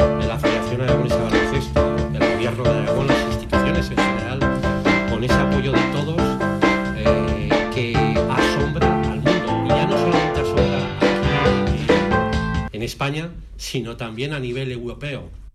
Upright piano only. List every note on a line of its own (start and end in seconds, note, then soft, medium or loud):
0.00 0.24 A3 medium
0.00 0.24 F4 medium
0.00 0.24 D5 loud
0.43 0.68 A3 medium
0.43 0.69 F4 medium
0.43 0.69 D5 medium
0.87 1.00 A3 medium
0.87 1.00 F4 medium
0.87 1.01 D5 medium
1.10 1.23 A3 medium
1.10 1.22 F4 medium
1.10 1.23 D5 medium
1.31 1.57 A3 medium
1.31 1.57 F4 medium
1.31 1.57 A4 medium
1.76 2.01 A3 medium
1.76 2.01 F4 medium
1.76 2.01 D5 medium
2.20 2.45 A3 medium
2.20 2.45 F4 medium
2.20 2.46 D5 medium
2.64 2.77 A3 medium
2.64 2.77 F4 medium
2.64 2.78 D5 medium
2.87 2.99 A3 medium
2.87 3.00 F4 medium
2.87 2.99 D5 medium
3.09 3.34 A3 medium
3.09 3.34 F4 medium
3.09 3.34 D5 medium
3.52 3.78 G3 medium
3.52 3.78 E4 medium
3.52 3.78 C5 loud
3.97 4.22 G3 medium
3.97 4.22 E4 medium
3.97 4.22 C5 medium
4.41 4.54 G3 medium
4.41 4.54 E4 medium
4.41 4.54 C5 medium
4.64 4.76 G3 medium
4.64 4.76 E4 medium
4.64 4.76 C5 medium
4.85 5.10 G3 medium
4.85 5.10 E4 medium
4.85 5.10 C5 medium
5.29 5.54 G3 loud
5.29 5.54 E4 medium
5.29 5.55 C5 loud
5.72 5.98 G3 medium
5.72 5.98 E4 medium
5.72 5.98 C5 medium
6.18 6.30 G3 medium
6.18 6.30 E4 medium
6.18 6.30 A4 medium
6.40 6.52 G3 medium
6.40 6.52 E4 medium
6.40 6.53 C5 medium
6.62 6.87 G3 medium
6.62 6.87 E4 medium
6.62 6.87 C5 medium
7.05 7.30 A3 medium
7.05 7.30 F4 medium
7.05 7.31 D5 loud
7.51 7.75 A3 medium
7.51 7.75 F4 medium
7.51 7.75 D5 medium
7.95 8.07 A3 medium
7.95 8.07 F4 medium
7.95 8.07 G4 medium
8.15 8.28 A3 medium
8.15 8.28 F4 medium
8.15 8.28 D5 medium
8.37 8.62 A3 medium
8.37 8.62 F4 medium
8.37 8.62 C5 medium
8.81 9.06 A3 loud
8.81 9.06 F4 medium
8.81 9.06 G4 loud
9.25 9.50 A3 medium
9.25 9.51 F4 medium
9.25 9.50 D5 medium
9.48 9.68 A5 medium
9.69 9.82 A3 medium
9.69 9.82 F4 medium
9.69 9.82 D5 medium
9.69 10.10 G5 medium
9.91 10.04 A3 medium
9.91 10.04 F4 medium
9.91 10.04 D5 medium
10.13 10.35 B4 medium
10.13 10.34 F5 medium
10.13 10.34 G5 medium
10.36 10.78 A4 medium
10.36 10.77 F5 medium
10.56 10.82 G3 medium
10.56 10.82 F4 medium
10.56 10.82 B4 medium
11.01 11.26 G3 medium
11.01 11.26 F4 medium
11.01 11.27 B4 medium
11.44 11.70 G3 medium
11.44 11.70 F4 medium
11.44 11.70 B4 medium
11.89 12.11 G3 medium
11.89 12.11 F4 medium
11.89 12.11 B4 loud
12.11 12.63 A3 medium
12.11 12.64 G4 medium
12.11 12.64 C5 medium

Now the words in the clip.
la Federación Aragonesa de Baloncesto, el Gobierno de Aragón, las instituciones en general, con ese apoyo de todos eh, que asombra al mundo. Y ya no solamente asombra aquí en, en España, sino también a nivel europeo